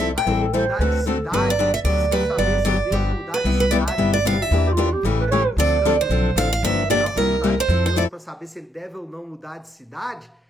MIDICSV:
0, 0, Header, 1, 5, 480
1, 0, Start_track
1, 0, Key_signature, 1, "major"
1, 0, Tempo, 265487
1, 470, Time_signature, 4, 2, 24, 8
1, 6239, Key_signature, 0, "major"
1, 14639, End_track
2, 0, Start_track
2, 0, Title_t, "Steel-string acoustic guitar"
2, 0, Program_c, 0, 25
2, 318, Note_on_c, 0, 79, 94
2, 740, Note_off_c, 0, 79, 0
2, 2416, Note_on_c, 0, 71, 75
2, 2704, Note_off_c, 0, 71, 0
2, 2716, Note_on_c, 0, 74, 94
2, 3135, Note_off_c, 0, 74, 0
2, 3142, Note_on_c, 0, 76, 86
2, 3233, Note_off_c, 0, 76, 0
2, 3340, Note_on_c, 0, 74, 72
2, 3837, Note_on_c, 0, 71, 87
2, 3843, Note_off_c, 0, 74, 0
2, 4311, Note_on_c, 0, 74, 76
2, 4332, Note_off_c, 0, 71, 0
2, 4760, Note_off_c, 0, 74, 0
2, 4787, Note_on_c, 0, 74, 72
2, 5282, Note_on_c, 0, 67, 63
2, 5287, Note_off_c, 0, 74, 0
2, 5982, Note_off_c, 0, 67, 0
2, 6035, Note_on_c, 0, 71, 73
2, 6481, Note_off_c, 0, 71, 0
2, 6512, Note_on_c, 0, 71, 79
2, 6705, Note_on_c, 0, 74, 85
2, 6725, Note_off_c, 0, 71, 0
2, 6796, Note_off_c, 0, 74, 0
2, 7007, Note_on_c, 0, 76, 76
2, 7447, Note_off_c, 0, 76, 0
2, 7476, Note_on_c, 0, 74, 92
2, 7666, Note_off_c, 0, 74, 0
2, 7719, Note_on_c, 0, 77, 104
2, 7992, Note_off_c, 0, 77, 0
2, 7992, Note_on_c, 0, 76, 92
2, 8452, Note_off_c, 0, 76, 0
2, 10117, Note_on_c, 0, 74, 97
2, 10864, Note_on_c, 0, 72, 88
2, 10873, Note_off_c, 0, 74, 0
2, 11531, Note_on_c, 0, 77, 109
2, 11553, Note_off_c, 0, 72, 0
2, 11777, Note_off_c, 0, 77, 0
2, 11799, Note_on_c, 0, 77, 100
2, 12006, Note_off_c, 0, 77, 0
2, 12014, Note_on_c, 0, 76, 97
2, 12477, Note_off_c, 0, 76, 0
2, 12484, Note_on_c, 0, 74, 91
2, 12735, Note_off_c, 0, 74, 0
2, 12768, Note_on_c, 0, 74, 74
2, 12951, Note_off_c, 0, 74, 0
2, 12972, Note_on_c, 0, 70, 81
2, 13736, Note_off_c, 0, 70, 0
2, 13743, Note_on_c, 0, 72, 95
2, 14187, Note_off_c, 0, 72, 0
2, 14208, Note_on_c, 0, 72, 81
2, 14390, Note_off_c, 0, 72, 0
2, 14426, Note_on_c, 0, 74, 76
2, 14517, Note_off_c, 0, 74, 0
2, 14639, End_track
3, 0, Start_track
3, 0, Title_t, "Clarinet"
3, 0, Program_c, 1, 71
3, 767, Note_on_c, 1, 69, 78
3, 970, Note_on_c, 1, 72, 89
3, 997, Note_off_c, 1, 69, 0
3, 1426, Note_off_c, 1, 72, 0
3, 1437, Note_on_c, 1, 71, 79
3, 1917, Note_on_c, 1, 69, 76
3, 1944, Note_off_c, 1, 71, 0
3, 2293, Note_off_c, 1, 69, 0
3, 8444, Note_on_c, 1, 67, 77
3, 8541, Note_on_c, 1, 65, 86
3, 8568, Note_off_c, 1, 67, 0
3, 8909, Note_on_c, 1, 67, 78
3, 8936, Note_off_c, 1, 65, 0
3, 9135, Note_on_c, 1, 69, 80
3, 9163, Note_off_c, 1, 67, 0
3, 9395, Note_off_c, 1, 69, 0
3, 9405, Note_on_c, 1, 71, 79
3, 9591, Note_off_c, 1, 71, 0
3, 9608, Note_on_c, 1, 73, 102
3, 9954, Note_off_c, 1, 73, 0
3, 14639, End_track
4, 0, Start_track
4, 0, Title_t, "Steel-string acoustic guitar"
4, 0, Program_c, 2, 25
4, 4, Note_on_c, 2, 64, 83
4, 18, Note_on_c, 2, 69, 67
4, 183, Note_off_c, 2, 64, 0
4, 190, Note_off_c, 2, 69, 0
4, 484, Note_on_c, 2, 52, 65
4, 487, Note_on_c, 2, 60, 60
4, 488, Note_on_c, 2, 55, 55
4, 494, Note_on_c, 2, 64, 71
4, 502, Note_on_c, 2, 69, 66
4, 810, Note_off_c, 2, 52, 0
4, 811, Note_off_c, 2, 60, 0
4, 812, Note_off_c, 2, 55, 0
4, 815, Note_off_c, 2, 64, 0
4, 819, Note_off_c, 2, 69, 0
4, 967, Note_on_c, 2, 52, 77
4, 970, Note_on_c, 2, 55, 71
4, 978, Note_on_c, 2, 60, 78
4, 981, Note_on_c, 2, 69, 89
4, 983, Note_on_c, 2, 64, 82
4, 1145, Note_off_c, 2, 52, 0
4, 1147, Note_off_c, 2, 55, 0
4, 1151, Note_off_c, 2, 60, 0
4, 1153, Note_off_c, 2, 64, 0
4, 1153, Note_off_c, 2, 69, 0
4, 1460, Note_on_c, 2, 50, 64
4, 1468, Note_on_c, 2, 57, 68
4, 1474, Note_on_c, 2, 60, 59
4, 1477, Note_on_c, 2, 66, 67
4, 1482, Note_on_c, 2, 69, 68
4, 1779, Note_off_c, 2, 50, 0
4, 1783, Note_off_c, 2, 57, 0
4, 1785, Note_off_c, 2, 60, 0
4, 1787, Note_off_c, 2, 66, 0
4, 1790, Note_off_c, 2, 69, 0
4, 1914, Note_on_c, 2, 50, 64
4, 1931, Note_on_c, 2, 60, 71
4, 1933, Note_on_c, 2, 57, 68
4, 1943, Note_on_c, 2, 66, 78
4, 1944, Note_on_c, 2, 69, 71
4, 2100, Note_off_c, 2, 50, 0
4, 2108, Note_off_c, 2, 60, 0
4, 2109, Note_off_c, 2, 57, 0
4, 2114, Note_off_c, 2, 66, 0
4, 2115, Note_off_c, 2, 69, 0
4, 2409, Note_on_c, 2, 50, 69
4, 2409, Note_on_c, 2, 54, 64
4, 2426, Note_on_c, 2, 59, 61
4, 2427, Note_on_c, 2, 62, 59
4, 2432, Note_on_c, 2, 67, 67
4, 2734, Note_off_c, 2, 50, 0
4, 2734, Note_off_c, 2, 54, 0
4, 2743, Note_off_c, 2, 59, 0
4, 2743, Note_off_c, 2, 62, 0
4, 2746, Note_off_c, 2, 67, 0
4, 2873, Note_on_c, 2, 50, 85
4, 2881, Note_on_c, 2, 54, 70
4, 2893, Note_on_c, 2, 62, 85
4, 2896, Note_on_c, 2, 59, 92
4, 2899, Note_on_c, 2, 67, 86
4, 3060, Note_off_c, 2, 50, 0
4, 3064, Note_off_c, 2, 54, 0
4, 3070, Note_off_c, 2, 62, 0
4, 3071, Note_off_c, 2, 59, 0
4, 3073, Note_off_c, 2, 67, 0
4, 3356, Note_on_c, 2, 50, 60
4, 3363, Note_on_c, 2, 54, 56
4, 3365, Note_on_c, 2, 59, 59
4, 3370, Note_on_c, 2, 62, 63
4, 3381, Note_on_c, 2, 67, 64
4, 3688, Note_off_c, 2, 50, 0
4, 3692, Note_off_c, 2, 54, 0
4, 3692, Note_off_c, 2, 59, 0
4, 3695, Note_off_c, 2, 62, 0
4, 3701, Note_off_c, 2, 67, 0
4, 3818, Note_on_c, 2, 50, 65
4, 3828, Note_on_c, 2, 54, 69
4, 3838, Note_on_c, 2, 59, 79
4, 3846, Note_on_c, 2, 62, 77
4, 3851, Note_on_c, 2, 67, 84
4, 4014, Note_off_c, 2, 50, 0
4, 4019, Note_off_c, 2, 54, 0
4, 4023, Note_off_c, 2, 59, 0
4, 4027, Note_off_c, 2, 62, 0
4, 4030, Note_off_c, 2, 67, 0
4, 4314, Note_on_c, 2, 50, 61
4, 4320, Note_on_c, 2, 54, 63
4, 4328, Note_on_c, 2, 59, 57
4, 4338, Note_on_c, 2, 67, 67
4, 4341, Note_on_c, 2, 62, 56
4, 4648, Note_off_c, 2, 50, 0
4, 4651, Note_off_c, 2, 54, 0
4, 4655, Note_off_c, 2, 59, 0
4, 4660, Note_off_c, 2, 67, 0
4, 4662, Note_off_c, 2, 62, 0
4, 4799, Note_on_c, 2, 54, 87
4, 4803, Note_on_c, 2, 50, 85
4, 4808, Note_on_c, 2, 59, 75
4, 4811, Note_on_c, 2, 62, 90
4, 4821, Note_on_c, 2, 67, 87
4, 4984, Note_off_c, 2, 54, 0
4, 4986, Note_off_c, 2, 50, 0
4, 4989, Note_off_c, 2, 59, 0
4, 4991, Note_off_c, 2, 62, 0
4, 4996, Note_off_c, 2, 67, 0
4, 5286, Note_on_c, 2, 50, 58
4, 5290, Note_on_c, 2, 53, 53
4, 5300, Note_on_c, 2, 59, 60
4, 5306, Note_on_c, 2, 62, 66
4, 5311, Note_on_c, 2, 67, 60
4, 5614, Note_off_c, 2, 50, 0
4, 5616, Note_off_c, 2, 53, 0
4, 5621, Note_off_c, 2, 59, 0
4, 5624, Note_off_c, 2, 62, 0
4, 5627, Note_off_c, 2, 67, 0
4, 6243, Note_on_c, 2, 48, 58
4, 6244, Note_on_c, 2, 55, 66
4, 6253, Note_on_c, 2, 59, 70
4, 6264, Note_on_c, 2, 64, 63
4, 6272, Note_on_c, 2, 67, 70
4, 6573, Note_off_c, 2, 48, 0
4, 6574, Note_off_c, 2, 55, 0
4, 6578, Note_off_c, 2, 59, 0
4, 6583, Note_off_c, 2, 64, 0
4, 6587, Note_off_c, 2, 67, 0
4, 6717, Note_on_c, 2, 48, 88
4, 6725, Note_on_c, 2, 55, 85
4, 6730, Note_on_c, 2, 59, 90
4, 6733, Note_on_c, 2, 64, 101
4, 6741, Note_on_c, 2, 67, 88
4, 6904, Note_off_c, 2, 48, 0
4, 6908, Note_off_c, 2, 55, 0
4, 6911, Note_off_c, 2, 59, 0
4, 6912, Note_off_c, 2, 64, 0
4, 6916, Note_off_c, 2, 67, 0
4, 7198, Note_on_c, 2, 48, 63
4, 7203, Note_on_c, 2, 55, 75
4, 7212, Note_on_c, 2, 59, 69
4, 7214, Note_on_c, 2, 64, 72
4, 7222, Note_on_c, 2, 67, 73
4, 7531, Note_off_c, 2, 48, 0
4, 7533, Note_off_c, 2, 55, 0
4, 7538, Note_off_c, 2, 59, 0
4, 7539, Note_off_c, 2, 64, 0
4, 7542, Note_off_c, 2, 67, 0
4, 7687, Note_on_c, 2, 48, 70
4, 7694, Note_on_c, 2, 55, 79
4, 7700, Note_on_c, 2, 59, 82
4, 7706, Note_on_c, 2, 64, 74
4, 7711, Note_on_c, 2, 67, 81
4, 7869, Note_off_c, 2, 48, 0
4, 7872, Note_off_c, 2, 55, 0
4, 7876, Note_off_c, 2, 59, 0
4, 7878, Note_off_c, 2, 64, 0
4, 7881, Note_off_c, 2, 67, 0
4, 8165, Note_on_c, 2, 52, 73
4, 8180, Note_on_c, 2, 58, 62
4, 8195, Note_on_c, 2, 62, 74
4, 8198, Note_on_c, 2, 67, 71
4, 8494, Note_off_c, 2, 52, 0
4, 8501, Note_off_c, 2, 58, 0
4, 8509, Note_off_c, 2, 62, 0
4, 8510, Note_off_c, 2, 67, 0
4, 8625, Note_on_c, 2, 52, 96
4, 8633, Note_on_c, 2, 58, 93
4, 8645, Note_on_c, 2, 62, 88
4, 8651, Note_on_c, 2, 67, 103
4, 8818, Note_off_c, 2, 52, 0
4, 8822, Note_off_c, 2, 58, 0
4, 8828, Note_off_c, 2, 62, 0
4, 8831, Note_off_c, 2, 67, 0
4, 9123, Note_on_c, 2, 49, 64
4, 9133, Note_on_c, 2, 57, 75
4, 9137, Note_on_c, 2, 52, 73
4, 9143, Note_on_c, 2, 67, 83
4, 9147, Note_on_c, 2, 61, 81
4, 9453, Note_off_c, 2, 49, 0
4, 9457, Note_off_c, 2, 57, 0
4, 9459, Note_off_c, 2, 52, 0
4, 9462, Note_off_c, 2, 67, 0
4, 9465, Note_off_c, 2, 61, 0
4, 9613, Note_on_c, 2, 49, 72
4, 9620, Note_on_c, 2, 52, 77
4, 9621, Note_on_c, 2, 57, 81
4, 9636, Note_on_c, 2, 67, 80
4, 9637, Note_on_c, 2, 61, 80
4, 9791, Note_off_c, 2, 49, 0
4, 9795, Note_off_c, 2, 52, 0
4, 9795, Note_off_c, 2, 57, 0
4, 9803, Note_off_c, 2, 61, 0
4, 9803, Note_off_c, 2, 67, 0
4, 10093, Note_on_c, 2, 50, 74
4, 10094, Note_on_c, 2, 53, 73
4, 10103, Note_on_c, 2, 60, 65
4, 10106, Note_on_c, 2, 62, 69
4, 10111, Note_on_c, 2, 69, 65
4, 10417, Note_off_c, 2, 50, 0
4, 10418, Note_off_c, 2, 53, 0
4, 10422, Note_off_c, 2, 60, 0
4, 10423, Note_off_c, 2, 62, 0
4, 10426, Note_off_c, 2, 69, 0
4, 10583, Note_on_c, 2, 50, 85
4, 10584, Note_on_c, 2, 53, 87
4, 10592, Note_on_c, 2, 60, 83
4, 10595, Note_on_c, 2, 62, 97
4, 10602, Note_on_c, 2, 69, 96
4, 10756, Note_off_c, 2, 50, 0
4, 10756, Note_off_c, 2, 53, 0
4, 10760, Note_off_c, 2, 60, 0
4, 10762, Note_off_c, 2, 62, 0
4, 10766, Note_off_c, 2, 69, 0
4, 11040, Note_on_c, 2, 50, 78
4, 11041, Note_on_c, 2, 53, 73
4, 11054, Note_on_c, 2, 60, 68
4, 11061, Note_on_c, 2, 62, 74
4, 11064, Note_on_c, 2, 69, 65
4, 11370, Note_off_c, 2, 50, 0
4, 11370, Note_off_c, 2, 53, 0
4, 11377, Note_off_c, 2, 60, 0
4, 11381, Note_off_c, 2, 62, 0
4, 11382, Note_off_c, 2, 69, 0
4, 11508, Note_on_c, 2, 50, 64
4, 11520, Note_on_c, 2, 60, 77
4, 11524, Note_on_c, 2, 53, 71
4, 11529, Note_on_c, 2, 62, 84
4, 11532, Note_on_c, 2, 69, 82
4, 11698, Note_off_c, 2, 50, 0
4, 11704, Note_off_c, 2, 60, 0
4, 11706, Note_off_c, 2, 53, 0
4, 11709, Note_off_c, 2, 62, 0
4, 11710, Note_off_c, 2, 69, 0
4, 11991, Note_on_c, 2, 50, 59
4, 12001, Note_on_c, 2, 53, 73
4, 12010, Note_on_c, 2, 58, 66
4, 12014, Note_on_c, 2, 62, 70
4, 12016, Note_on_c, 2, 67, 76
4, 12325, Note_off_c, 2, 50, 0
4, 12330, Note_off_c, 2, 53, 0
4, 12335, Note_off_c, 2, 58, 0
4, 12337, Note_off_c, 2, 62, 0
4, 12338, Note_off_c, 2, 67, 0
4, 12472, Note_on_c, 2, 50, 88
4, 12473, Note_on_c, 2, 53, 76
4, 12478, Note_on_c, 2, 58, 102
4, 12492, Note_on_c, 2, 62, 92
4, 12493, Note_on_c, 2, 67, 98
4, 12660, Note_off_c, 2, 50, 0
4, 12660, Note_off_c, 2, 53, 0
4, 12662, Note_off_c, 2, 58, 0
4, 12669, Note_off_c, 2, 62, 0
4, 12670, Note_off_c, 2, 67, 0
4, 12955, Note_on_c, 2, 48, 68
4, 12964, Note_on_c, 2, 55, 72
4, 12971, Note_on_c, 2, 58, 67
4, 12981, Note_on_c, 2, 64, 75
4, 12985, Note_on_c, 2, 67, 73
4, 13287, Note_off_c, 2, 48, 0
4, 13291, Note_off_c, 2, 55, 0
4, 13295, Note_off_c, 2, 58, 0
4, 13300, Note_off_c, 2, 64, 0
4, 13301, Note_off_c, 2, 67, 0
4, 13443, Note_on_c, 2, 48, 78
4, 13447, Note_on_c, 2, 55, 76
4, 13450, Note_on_c, 2, 58, 80
4, 13461, Note_on_c, 2, 67, 73
4, 13464, Note_on_c, 2, 64, 68
4, 13624, Note_off_c, 2, 48, 0
4, 13626, Note_off_c, 2, 55, 0
4, 13628, Note_off_c, 2, 58, 0
4, 13633, Note_off_c, 2, 67, 0
4, 13635, Note_off_c, 2, 64, 0
4, 13907, Note_on_c, 2, 53, 60
4, 13916, Note_on_c, 2, 60, 75
4, 13928, Note_on_c, 2, 64, 76
4, 13942, Note_on_c, 2, 69, 64
4, 14242, Note_off_c, 2, 53, 0
4, 14246, Note_off_c, 2, 60, 0
4, 14252, Note_off_c, 2, 64, 0
4, 14260, Note_off_c, 2, 69, 0
4, 14394, Note_on_c, 2, 53, 90
4, 14403, Note_on_c, 2, 60, 90
4, 14413, Note_on_c, 2, 64, 97
4, 14415, Note_on_c, 2, 69, 93
4, 14579, Note_off_c, 2, 53, 0
4, 14584, Note_off_c, 2, 60, 0
4, 14589, Note_off_c, 2, 64, 0
4, 14590, Note_off_c, 2, 69, 0
4, 14639, End_track
5, 0, Start_track
5, 0, Title_t, "Upright bass"
5, 0, Program_c, 3, 32
5, 0, Note_on_c, 3, 36, 73
5, 272, Note_off_c, 3, 36, 0
5, 469, Note_on_c, 3, 33, 70
5, 1239, Note_off_c, 3, 33, 0
5, 1430, Note_on_c, 3, 38, 79
5, 2200, Note_off_c, 3, 38, 0
5, 2387, Note_on_c, 3, 31, 80
5, 3159, Note_off_c, 3, 31, 0
5, 3333, Note_on_c, 3, 38, 80
5, 4111, Note_off_c, 3, 38, 0
5, 4292, Note_on_c, 3, 31, 76
5, 5071, Note_off_c, 3, 31, 0
5, 5256, Note_on_c, 3, 31, 76
5, 5649, Note_off_c, 3, 31, 0
5, 6225, Note_on_c, 3, 36, 83
5, 6999, Note_off_c, 3, 36, 0
5, 7195, Note_on_c, 3, 31, 84
5, 7965, Note_off_c, 3, 31, 0
5, 8155, Note_on_c, 3, 40, 85
5, 8924, Note_off_c, 3, 40, 0
5, 9100, Note_on_c, 3, 33, 88
5, 9875, Note_off_c, 3, 33, 0
5, 10065, Note_on_c, 3, 38, 79
5, 10837, Note_off_c, 3, 38, 0
5, 11018, Note_on_c, 3, 35, 81
5, 11434, Note_off_c, 3, 35, 0
5, 11497, Note_on_c, 3, 33, 88
5, 11913, Note_off_c, 3, 33, 0
5, 11983, Note_on_c, 3, 31, 87
5, 12755, Note_off_c, 3, 31, 0
5, 12942, Note_on_c, 3, 36, 77
5, 13714, Note_off_c, 3, 36, 0
5, 13894, Note_on_c, 3, 41, 92
5, 14639, Note_off_c, 3, 41, 0
5, 14639, End_track
0, 0, End_of_file